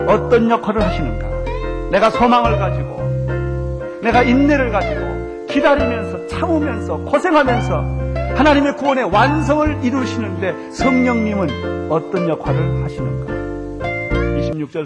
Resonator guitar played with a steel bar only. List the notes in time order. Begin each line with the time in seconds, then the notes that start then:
Already playing: D5
0.81 F5
1.46 C5
2.14 D5
2.44 D#5
4.14 F5
4.81 C5
5.49 D5
5.80 E5
7.48 G5
8.16 F5
8.85 G5
9.15 A5
10.05 G5
10.81 F5
11.48 C5
12.16 D5
12.46 C5
13.36 A#4
13.84 F5
14.14 D5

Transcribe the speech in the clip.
어떤 역할을 하시는가? 내가 소망을 가지고 내가 인내를 가지고 기다리면서 참으면서 고생하면서 하나님의 구원의 완성을 이루시는데 성령님은 어떤 역할을 하시는가? 26절